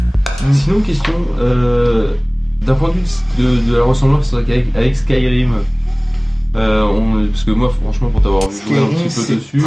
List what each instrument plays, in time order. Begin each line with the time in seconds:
0.14 sub bass D#1, kick
0.26 finger snap
0.38 open hi-hat
0.62 sub bass D#1
8.18 sub bass D#1, kick
8.41 open hi-hat